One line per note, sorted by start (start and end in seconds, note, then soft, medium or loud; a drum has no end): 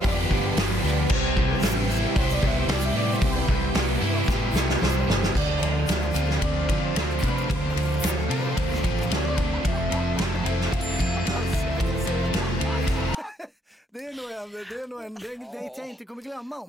0.00 0.29 G2 medium
0.00 0.30 G2 medium
0.00 0.28 D3 medium
0.00 0.56 F3 medium
0.00 0.30 B3 medium
0.00 0.61 B3 medium
0.00 1.12 B3 medium
0.00 0.30 D4 medium
0.00 1.10 F4 medium
0.00 1.06 G4 medium
0.00 2.16 G4 medium
0.00 1.06 F5 medium
0.00 1.05 B5 medium
0.04 0.25 F2 loud
0.04 0.19 D5 medium
0.04 kick loud
0.04 open hi-hat medium
0.19 0.32 B4 loud
0.30 0.51 G1 loud
0.30 0.83 D3 medium
0.30 0.84 B3 medium
0.30 1.10 D4 medium
0.30 0.48 G4 medium
0.30 kick medium
0.48 0.58 A4 medium
0.56 0.77 G1 medium
0.56 1.10 F3 medium
0.56 0.74 B4 medium
0.56 snare loud
0.56 open hi-hat medium
0.74 0.87 C5 loud
0.83 1.04 D2 loud
0.83 1.09 D3 medium
0.83 1.13 B3 medium
0.83 1.36 B3 medium
0.87 0.99 D5 loud
1.02 1.13 B4 medium
1.09 1.52 C2 loud
1.09 1.35 C3 medium
1.09 2.43 C3 medium
1.09 1.63 G3 medium
1.09 5.31 G4 medium
1.09 2.18 C5 loud
1.09 5.31 E5 medium
1.09 5.31 G5 medium
1.09 kick loud
1.09 crash loud
1.36 2.40 C3 medium
1.36 2.68 G3 medium
1.36 2.69 B3 medium
1.36 kick medium
1.62 2.04 A1 medium
1.62 2.67 G3 medium
1.62 2.41 B3 medium
1.62 snare loud
1.62 open hi-hat medium
1.89 3.22 E4 medium
1.89 3.23 E4 medium
1.89 2.41 E4 medium
2.15 2.37 C2 loud
2.15 3.49 B3 medium
2.15 3.49 G4 medium
2.15 2.32 C5 medium
2.15 kick loud
2.15 open hi-hat medium
2.32 2.45 D5 medium
2.41 2.63 C2 medium
2.41 2.93 C3 medium
2.41 2.95 B3 medium
2.41 3.75 E4 medium
2.41 kick medium
2.47 2.59 E5 loud
2.60 2.71 C5 medium
2.68 2.89 C2 loud
2.68 3.73 G3 medium
2.68 3.47 G3 medium
2.68 3.22 G3 medium
2.68 snare loud
2.68 open hi-hat medium
2.73 2.85 D5 medium
2.85 2.97 E5 loud
2.93 3.15 A2 loud
2.93 3.20 C3 medium
2.93 3.48 B3 medium
2.93 3.73 B3 medium
2.93 3.13 D5 loud
3.13 3.24 C5 medium
3.21 3.43 C2 loud
3.21 3.46 C3 medium
3.21 4.56 C3 medium
3.21 3.74 G3 medium
3.21 4.79 B4 medium
3.21 kick loud
3.21 open hi-hat medium
3.48 3.69 C2 loud
3.48 4.53 C3 medium
3.48 4.80 G3 medium
3.48 4.82 B3 medium
3.48 kick medium
3.74 3.96 C2 medium
3.74 4.80 G3 medium
3.74 4.53 B3 medium
3.74 snare loud
3.74 open hi-hat medium
4.00 4.22 G2 medium
4.00 5.34 E4 medium
4.00 5.35 E4 medium
4.00 4.54 E4 medium
4.28 4.49 A2 loud
4.28 5.35 B3 medium
4.28 5.35 G4 medium
4.28 5.36 G4 medium
4.28 kick loud
4.28 snare medium
4.53 4.74 C2 medium
4.53 5.07 C3 medium
4.53 5.06 B3 medium
4.53 5.35 E4 medium
4.53 snare medium
4.69 snare medium
4.81 5.03 C2 loud
4.81 5.35 G3 medium
4.81 5.37 C5 medium
4.81 snare loud
5.07 5.29 G1 loud
5.07 5.35 C3 medium
5.07 5.35 B3 medium
5.07 snare loud
5.23 snare medium
5.33 5.58 D2 medium
5.33 6.68 D3 medium
5.33 5.61 D3 medium
5.33 6.40 F3 medium
5.33 9.61 C5 medium
5.33 9.61 F5 medium
5.33 9.61 D6 medium
5.33 kick loud
5.33 crash loud
5.38 6.43 D5 medium
5.61 5.85 D2 medium
5.61 6.96 D3 medium
5.61 5.87 F3 medium
5.61 6.93 A4 medium
5.61 ride medium
5.88 6.11 D2 medium
5.88 6.67 F3 medium
5.88 7.21 A3 medium
5.88 7.20 D4 medium
5.88 snare loud
5.88 ride medium
6.14 6.38 D2 medium
6.14 6.95 C4 medium
6.14 6.67 C4 medium
6.14 6.68 F4 medium
6.14 ride medium
6.30 snare soft
6.41 6.65 D2 medium
6.41 7.48 F3 medium
6.41 6.94 C4 medium
6.41 7.20 D4 medium
6.41 6.84 D5 medium
6.41 kick medium
6.41 ride medium
6.67 6.92 D3 medium
6.67 7.75 F3 medium
6.67 8.05 C4 medium
6.67 8.30 F4 medium
6.67 kick medium
6.67 ride medium
6.85 7.21 C5 medium
6.93 7.18 D2 medium
6.93 8.56 C4 medium
6.93 8.29 C4 medium
6.93 7.74 A4 medium
6.93 snare loud
6.93 ride medium
7.21 7.45 C3 medium
7.21 8.02 A3 medium
7.21 8.01 D4 medium
7.21 8.54 D4 medium
7.21 kick medium
7.21 ride medium
7.25 7.49 B4 medium
7.48 7.72 D2 medium
7.48 7.74 D3 medium
7.48 8.83 D3 medium
7.48 8.55 F3 medium
7.48 8.05 C5 medium
7.48 kick loud
7.48 ride medium
7.75 7.99 D2 medium
7.75 9.10 D3 medium
7.75 8.02 F3 medium
7.75 9.09 A4 medium
7.75 ride medium
8.02 8.26 D2 medium
8.02 8.82 F3 medium
8.02 9.38 A3 medium
8.02 9.35 D4 medium
8.02 8.31 A4 medium
8.02 snare loud
8.02 ride medium
8.29 8.53 C3 medium
8.29 9.10 C4 medium
8.29 8.82 C4 medium
8.29 8.83 F4 medium
8.29 9.13 C5 loud
8.29 ride medium
8.56 8.80 D2 medium
8.56 9.63 F3 medium
8.56 9.10 C4 medium
8.56 9.36 D4 medium
8.56 kick medium
8.56 ride medium
8.82 9.07 A1 medium
8.82 9.62 F3 medium
8.82 10.45 C4 medium
8.82 10.45 F4 medium
8.82 kick medium
8.82 ride medium
9.10 9.57 D2 medium
9.10 10.72 C4 medium
9.10 9.90 C4 medium
9.10 9.90 A4 medium
9.10 snare loud
9.10 ride medium
9.14 9.67 D5 medium
9.36 10.18 A3 medium
9.36 9.64 D4 medium
9.36 kick medium
9.36 ride medium
9.63 9.87 F1 medium
9.63 10.17 F3 medium
9.63 10.72 F3 medium
9.63 9.91 F3 medium
9.63 13.15 A4 medium
9.63 13.15 A5 medium
9.63 11.78 E6 medium
9.63 kick loud
9.63 ride medium
9.68 10.72 E5 loud
9.90 10.14 F1 medium
9.90 11.78 F3 medium
9.90 10.42 C4 medium
9.90 11.24 A4 medium
9.90 ride medium
10.17 10.41 F1 medium
10.17 10.97 F3 medium
10.17 11.51 A3 medium
10.17 snare loud
10.17 ride medium
10.43 10.68 F1 medium
10.43 11.24 C4 medium
10.43 10.98 C4 medium
10.43 10.97 E4 medium
10.43 ride medium
10.61 snare soft
10.70 10.95 F1 medium
10.70 11.79 F3 medium
10.70 11.24 C4 medium
10.70 11.52 E4 medium
10.70 11.54 F5 loud
10.70 kick medium
10.70 ride medium
10.98 11.22 F2 medium
10.98 11.78 F3 medium
10.98 12.34 C4 medium
10.98 12.33 E4 medium
10.98 kick medium
10.98 ride medium
11.25 11.49 F1 medium
11.25 12.60 C4 medium
11.25 12.04 C4 medium
11.25 12.06 A4 medium
11.25 snare loud
11.25 ride medium
11.52 11.76 D2 medium
11.52 12.32 A3 medium
11.52 12.32 E4 medium
11.52 12.85 E4 medium
11.52 11.79 E5 loud
11.52 kick medium
11.52 ride medium
11.78 12.03 F1 medium
11.78 12.06 F3 medium
11.78 12.31 F3 medium
11.78 12.86 F3 medium
11.78 12.29 C5 medium
11.78 13.15 F6 medium
11.78 kick loud
11.78 ride medium
12.06 12.30 F1 medium
12.06 13.15 F3 medium
12.06 12.59 C4 medium
12.06 13.15 A4 medium
12.06 ride medium
12.32 12.56 F1 medium
12.32 13.13 F3 medium
12.32 13.15 A3 medium
12.32 13.15 E4 medium
12.32 snare loud
12.32 ride medium
12.59 12.84 D2 medium
12.59 13.11 C4 medium
12.59 13.15 C4 medium
12.59 13.12 E4 medium
12.59 ride medium
12.85 13.10 F1 medium
12.85 13.15 F3 medium
12.85 13.15 C4 medium
12.85 13.15 E4 medium
12.85 kick medium
12.85 ride medium